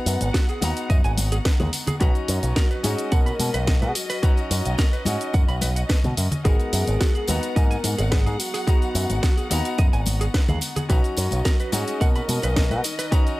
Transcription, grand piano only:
0, 0, Header, 1, 2, 480
1, 0, Start_track
1, 0, Key_signature, 5, "minor"
1, 0, Tempo, 555556
1, 1736, Time_signature, 4, 2, 24, 8
1, 11577, End_track
2, 0, Start_track
2, 0, Title_t, "Grand piano"
2, 0, Program_c, 0, 0
2, 0, Note_on_c, 0, 59, 93
2, 0, Note_on_c, 0, 63, 85
2, 0, Note_on_c, 0, 66, 84
2, 0, Note_on_c, 0, 82, 101
2, 505, Note_off_c, 0, 59, 0
2, 508, Note_off_c, 0, 63, 0
2, 511, Note_off_c, 0, 66, 0
2, 514, Note_off_c, 0, 82, 0
2, 528, Note_on_c, 0, 59, 91
2, 533, Note_on_c, 0, 63, 85
2, 539, Note_on_c, 0, 66, 84
2, 546, Note_on_c, 0, 82, 101
2, 1704, Note_off_c, 0, 59, 0
2, 1707, Note_off_c, 0, 63, 0
2, 1710, Note_off_c, 0, 66, 0
2, 1713, Note_off_c, 0, 82, 0
2, 1725, Note_on_c, 0, 61, 91
2, 1731, Note_on_c, 0, 63, 88
2, 1738, Note_on_c, 0, 66, 86
2, 1743, Note_on_c, 0, 82, 102
2, 2423, Note_off_c, 0, 61, 0
2, 2426, Note_off_c, 0, 63, 0
2, 2429, Note_off_c, 0, 66, 0
2, 2432, Note_off_c, 0, 82, 0
2, 2447, Note_on_c, 0, 61, 88
2, 2453, Note_on_c, 0, 63, 83
2, 2459, Note_on_c, 0, 66, 82
2, 3624, Note_off_c, 0, 61, 0
2, 3627, Note_off_c, 0, 63, 0
2, 3630, Note_off_c, 0, 66, 0
2, 3650, Note_on_c, 0, 61, 92
2, 3655, Note_on_c, 0, 63, 83
2, 3660, Note_on_c, 0, 66, 87
2, 3666, Note_on_c, 0, 82, 102
2, 4345, Note_off_c, 0, 61, 0
2, 4348, Note_off_c, 0, 63, 0
2, 4350, Note_off_c, 0, 66, 0
2, 4353, Note_off_c, 0, 82, 0
2, 4368, Note_on_c, 0, 61, 87
2, 4374, Note_on_c, 0, 63, 83
2, 4379, Note_on_c, 0, 66, 82
2, 5544, Note_off_c, 0, 61, 0
2, 5548, Note_off_c, 0, 63, 0
2, 5550, Note_off_c, 0, 66, 0
2, 5567, Note_on_c, 0, 59, 92
2, 5572, Note_on_c, 0, 63, 86
2, 5580, Note_on_c, 0, 66, 83
2, 5583, Note_on_c, 0, 70, 100
2, 6264, Note_off_c, 0, 59, 0
2, 6266, Note_off_c, 0, 63, 0
2, 6270, Note_off_c, 0, 66, 0
2, 6272, Note_off_c, 0, 70, 0
2, 6287, Note_on_c, 0, 59, 92
2, 6293, Note_on_c, 0, 63, 83
2, 6298, Note_on_c, 0, 66, 83
2, 6304, Note_on_c, 0, 82, 98
2, 7464, Note_off_c, 0, 59, 0
2, 7467, Note_off_c, 0, 63, 0
2, 7469, Note_off_c, 0, 66, 0
2, 7472, Note_off_c, 0, 82, 0
2, 7488, Note_on_c, 0, 59, 93
2, 7494, Note_on_c, 0, 63, 84
2, 7500, Note_on_c, 0, 66, 86
2, 7505, Note_on_c, 0, 82, 100
2, 8184, Note_off_c, 0, 59, 0
2, 8187, Note_off_c, 0, 63, 0
2, 8191, Note_off_c, 0, 66, 0
2, 8193, Note_off_c, 0, 82, 0
2, 8206, Note_on_c, 0, 59, 94
2, 8212, Note_on_c, 0, 63, 84
2, 8218, Note_on_c, 0, 66, 84
2, 8223, Note_on_c, 0, 82, 100
2, 9383, Note_off_c, 0, 59, 0
2, 9386, Note_off_c, 0, 63, 0
2, 9389, Note_off_c, 0, 66, 0
2, 9392, Note_off_c, 0, 82, 0
2, 9407, Note_on_c, 0, 61, 91
2, 9412, Note_on_c, 0, 63, 86
2, 9417, Note_on_c, 0, 66, 86
2, 9423, Note_on_c, 0, 82, 103
2, 10104, Note_off_c, 0, 61, 0
2, 10106, Note_off_c, 0, 63, 0
2, 10109, Note_off_c, 0, 66, 0
2, 10112, Note_off_c, 0, 82, 0
2, 10128, Note_on_c, 0, 61, 96
2, 10135, Note_on_c, 0, 63, 84
2, 10139, Note_on_c, 0, 66, 86
2, 11305, Note_off_c, 0, 61, 0
2, 11308, Note_off_c, 0, 63, 0
2, 11310, Note_off_c, 0, 66, 0
2, 11329, Note_on_c, 0, 61, 97
2, 11333, Note_on_c, 0, 63, 87
2, 11340, Note_on_c, 0, 66, 86
2, 11345, Note_on_c, 0, 82, 107
2, 11577, Note_off_c, 0, 61, 0
2, 11577, Note_off_c, 0, 63, 0
2, 11577, Note_off_c, 0, 66, 0
2, 11577, Note_off_c, 0, 82, 0
2, 11577, End_track
0, 0, End_of_file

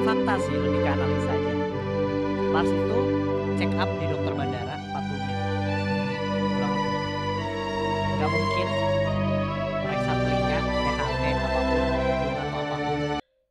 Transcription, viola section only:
0, 0, Header, 1, 2, 480
1, 0, Start_track
1, 0, Key_signature, 1, "major"
1, 0, Tempo, 930233
1, 922, Time_signature, 6, 3, 24, 8
1, 923, Tempo, 1030928
1, 1883, Tempo, 950872
1, 2363, Tempo, 869565
1, 3803, Tempo, 821918
1, 5723, Tempo, 868307
1, 7105, End_track
2, 0, Start_track
2, 0, Title_t, "Viola section"
2, 0, Program_c, 0, 48
2, 0, Note_on_c, 0, 60, 35
2, 0, Note_on_c, 0, 67, 38
2, 176, Note_off_c, 0, 67, 0
2, 191, Note_off_c, 0, 60, 0
2, 203, Note_on_c, 0, 62, 39
2, 205, Note_on_c, 0, 69, 39
2, 922, Note_off_c, 0, 62, 0
2, 926, Note_off_c, 0, 69, 0
2, 926, Note_on_c, 0, 67, 33
2, 928, Note_on_c, 0, 62, 30
2, 2237, Note_off_c, 0, 67, 0
2, 2238, Note_off_c, 0, 62, 0
2, 2365, Note_on_c, 0, 71, 37
2, 3780, Note_off_c, 0, 71, 0
2, 3805, Note_on_c, 0, 70, 38
2, 4530, Note_off_c, 0, 70, 0
2, 4533, Note_on_c, 0, 73, 42
2, 4766, Note_off_c, 0, 73, 0
2, 4770, Note_on_c, 0, 75, 45
2, 5011, Note_off_c, 0, 75, 0
2, 5012, Note_on_c, 0, 76, 44
2, 5246, Note_on_c, 0, 74, 49
2, 5251, Note_off_c, 0, 76, 0
2, 5947, Note_on_c, 0, 72, 44
2, 5952, Note_off_c, 0, 74, 0
2, 6655, Note_off_c, 0, 72, 0
2, 6677, Note_on_c, 0, 69, 33
2, 7105, Note_off_c, 0, 69, 0
2, 7105, End_track
0, 0, End_of_file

